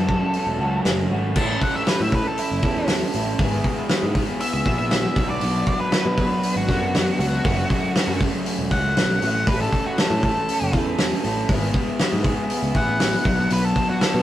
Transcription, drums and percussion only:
0.09 kick medium
0.34 open hi-hat soft
0.85 snare loud
0.85 open hi-hat soft
1.36 kick loud
1.36 crash loud
1.61 kick medium
1.61 open hi-hat medium
1.87 snare loud
1.87 open hi-hat medium
2.12 kick medium
2.12 open hi-hat medium
2.38 open hi-hat medium
2.62 kick medium
2.62 open hi-hat medium
2.88 snare loud
2.88 open hi-hat medium
3.13 open hi-hat medium
3.39 kick loud
3.39 open hi-hat medium
3.64 kick medium
3.64 open hi-hat medium
3.89 snare loud
3.89 open hi-hat medium
4.15 kick medium
4.15 open hi-hat medium
4.40 open hi-hat medium
4.66 kick medium
4.66 open hi-hat medium
4.91 snare loud
4.91 open hi-hat medium
5.16 kick loud
5.16 open hi-hat medium
5.41 open hi-hat medium
5.67 kick medium
5.67 open hi-hat medium
5.92 snare loud
5.92 open hi-hat medium
6.18 kick medium
6.18 open hi-hat soft
6.43 open hi-hat medium
6.69 kick medium
6.69 snare soft
6.69 open hi-hat medium
6.95 snare loud
6.95 open hi-hat medium
7.20 open hi-hat medium
7.45 kick loud
7.45 open hi-hat medium
7.70 kick medium
7.70 open hi-hat medium
7.95 snare loud
7.95 open hi-hat medium
8.21 kick medium
8.21 open hi-hat medium
8.46 open hi-hat medium
8.71 kick medium
8.71 open hi-hat medium
8.97 snare loud
8.97 open hi-hat medium
9.22 open hi-hat medium
9.47 kick loud
9.47 open hi-hat medium
9.73 kick medium
9.73 open hi-hat medium
9.98 snare loud
9.98 open hi-hat medium
10.23 kick medium
10.23 open hi-hat medium
10.49 open hi-hat medium
10.73 kick medium
10.73 open hi-hat medium
10.98 snare loud
10.98 open hi-hat medium
11.24 open hi-hat medium
11.49 kick loud
11.49 open hi-hat medium
11.74 kick medium
11.74 open hi-hat medium
11.99 snare loud
11.99 open hi-hat medium
12.24 kick medium
12.24 open hi-hat medium
12.50 open hi-hat medium
12.74 kick medium
12.74 open hi-hat medium
13.00 snare loud
13.00 open hi-hat medium
13.25 kick loud
13.25 open hi-hat medium
13.50 open hi-hat medium
13.76 kick medium
13.76 open hi-hat medium
14.01 snare loud
14.01 open hi-hat medium

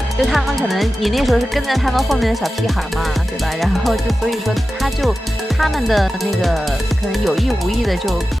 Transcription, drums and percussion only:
0.00 cross-stick soft
0.00 closed hi-hat soft
0.00 cowbell medium
0.11 closed hi-hat medium
0.11 low woodblock medium
0.11 shaker medium
0.24 closed hi-hat medium
0.35 kick loud
0.35 cross-stick medium
0.35 cowbell medium
0.35 shaker medium
0.47 closed hi-hat soft
0.47 low woodblock medium
0.47 shaker medium
0.58 closed hi-hat medium
0.58 low woodblock medium
0.70 cross-stick soft
0.70 closed hi-hat medium
0.70 shaker medium
0.81 kick loud
0.81 snare loud
0.81 shaker loud
0.94 closed hi-hat soft
1.05 cross-stick medium
1.05 closed hi-hat medium
1.05 shaker medium
1.17 closed hi-hat medium
1.28 kick loud
1.28 tambourine medium
1.28 shaker medium
1.41 closed hi-hat soft
1.52 cross-stick medium
1.52 closed hi-hat medium
1.52 tambourine loud
1.52 shaker medium
1.63 snare soft
1.63 closed hi-hat medium
1.63 tambourine soft
1.75 kick loud
1.75 snare loud
1.75 tambourine soft
1.75 shaker medium
1.88 cross-stick soft
1.88 snare soft
1.88 closed hi-hat soft
1.88 cowbell medium
1.99 snare soft
1.99 closed hi-hat medium
1.99 tambourine medium
1.99 shaker medium
2.11 closed hi-hat medium
2.11 tambourine soft
2.22 kick loud
2.22 cross-stick medium
2.22 tambourine medium
2.22 shaker medium
2.35 closed hi-hat soft
2.35 tambourine soft
2.35 low woodblock medium
2.45 closed hi-hat medium
2.45 tambourine loud
2.45 shaker medium
2.58 cross-stick soft
2.58 closed hi-hat medium
2.58 tambourine soft
2.69 kick loud
2.69 snare loud
2.69 tambourine medium
2.69 shaker medium
2.81 snare medium
2.81 closed hi-hat soft
2.92 cross-stick medium
2.92 closed hi-hat medium
2.92 open hi-hat medium
2.92 tambourine medium
3.05 closed hi-hat medium
3.05 tambourine soft
3.15 kick loud
3.15 tambourine medium
3.15 shaker medium
3.28 cross-stick soft
3.28 closed hi-hat soft
3.39 closed hi-hat loud
3.39 tambourine loud
3.39 shaker medium
3.52 closed hi-hat medium
3.52 tambourine soft
3.62 kick loud
3.62 cross-stick medium
3.62 snare loud
3.62 tambourine medium
3.62 shaker medium
3.75 closed hi-hat soft
3.75 cowbell loud
3.86 closed hi-hat loud
3.86 tambourine medium
3.86 low woodblock medium
3.86 shaker medium
3.98 cross-stick soft
3.98 closed hi-hat soft
3.98 closed hi-hat medium
3.98 tambourine soft
4.10 kick loud
4.10 tambourine medium
4.10 cowbell loud
4.10 shaker medium
4.22 closed hi-hat medium
4.22 closed hi-hat soft
4.22 tambourine soft
4.22 low woodblock medium
4.32 cross-stick medium
4.32 closed hi-hat loud
4.32 tambourine loud
4.32 low woodblock medium
4.32 shaker medium
4.46 closed hi-hat medium
4.46 tambourine soft
4.57 kick loud
4.57 snare loud
4.57 tambourine medium
4.57 shaker medium
4.69 cross-stick soft
4.69 closed hi-hat soft
4.80 closed hi-hat loud
4.80 tambourine medium
4.80 shaker medium
4.92 closed hi-hat medium
4.92 tambourine soft
5.03 kick loud
5.03 cross-stick medium
5.03 tambourine medium
5.03 shaker medium
5.16 closed hi-hat soft
5.27 closed hi-hat loud
5.27 tambourine loud
5.27 shaker medium
5.39 cross-stick soft
5.39 snare soft
5.39 closed hi-hat medium
5.39 tambourine soft
5.50 kick loud
5.50 snare loud
5.50 tambourine medium
5.50 shaker medium
5.62 snare soft
5.62 closed hi-hat soft
5.62 cowbell loud
5.74 cross-stick medium
5.74 snare soft
5.74 closed hi-hat loud
5.74 tambourine loud
5.74 shaker medium
5.86 closed hi-hat medium
5.86 tambourine soft
5.97 kick loud
5.97 tambourine medium
5.97 shaker medium
6.10 cross-stick soft
6.10 closed hi-hat soft
6.10 tambourine soft
6.10 low woodblock medium
6.21 closed hi-hat loud
6.21 tambourine loud
6.21 shaker medium
6.33 closed hi-hat medium
6.33 tambourine soft
6.44 kick loud
6.44 cross-stick medium
6.44 snare loud
6.44 tambourine medium
6.44 shaker loud
6.56 snare medium
6.56 closed hi-hat soft
6.67 closed hi-hat loud
6.67 open hi-hat medium
6.67 tambourine loud
6.80 cross-stick soft
6.80 closed hi-hat medium
6.80 tambourine soft
6.91 kick loud
6.91 tambourine medium
6.91 shaker medium
7.03 closed hi-hat soft
7.14 cross-stick medium
7.14 closed hi-hat loud
7.14 tambourine loud
7.14 shaker medium
7.27 closed hi-hat soft
7.27 tambourine soft
7.37 kick loud
7.37 snare loud
7.37 tambourine medium
7.37 shaker medium
7.50 cross-stick soft
7.50 closed hi-hat soft
7.50 cowbell medium
7.61 closed hi-hat loud
7.61 tambourine medium
7.61 low woodblock medium
7.61 shaker medium
7.73 closed hi-hat medium
7.73 closed hi-hat soft
7.73 tambourine soft
7.85 kick loud
7.85 cross-stick medium
7.85 tambourine medium
7.85 cowbell medium
7.85 shaker medium
7.96 closed hi-hat soft
7.96 low woodblock medium
7.97 closed hi-hat soft
7.97 tambourine soft
8.08 closed hi-hat loud
8.08 tambourine loud
8.08 low woodblock medium
8.08 shaker medium
8.20 cross-stick soft
8.20 closed hi-hat medium
8.20 tambourine soft
8.31 kick loud
8.31 snare loud
8.31 tambourine medium
8.31 shaker medium

